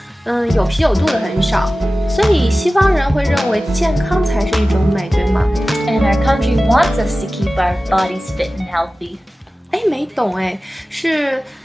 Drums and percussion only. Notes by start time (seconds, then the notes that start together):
0.50 kick, low conga, shaker
0.65 shaker
0.79 kick
0.95 shaker
1.08 clap, shaker
1.24 shaker
1.37 low conga
1.52 shaker
1.66 shaker
1.81 shaker
2.10 shaker
2.24 clap, low conga, shaker
2.39 shaker
2.68 shaker
2.81 kick, shaker
2.96 shaker
3.10 kick, low conga
3.25 shaker
3.38 clap, shaker
3.54 shaker
3.82 shaker
3.96 low conga, shaker
4.11 shaker
4.40 shaker
4.54 clap, shaker
4.69 shaker
4.82 low conga
4.98 shaker
5.12 kick, shaker
5.27 shaker
5.40 kick
5.55 shaker
5.69 clap, low conga, shaker
5.84 shaker
6.13 shaker
6.27 shaker
6.42 shaker
6.55 low conga
6.71 shaker
6.84 clap, shaker
7.00 shaker
7.28 shaker
7.42 kick, low conga, shaker
7.57 shaker
7.71 kick
7.85 shaker
7.99 clap, shaker
8.15 shaker
8.28 kick, low conga
8.43 shaker
8.57 shaker
8.72 shaker
9.01 shaker
9.15 clap, low conga, shaker
9.30 shaker
9.59 shaker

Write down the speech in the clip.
嗯，有啤酒肚的很少，所以西方人会认为健康才是一种美，对吗？And our country wants us to keep our bodies fit and healthy. 哎，没懂哎，是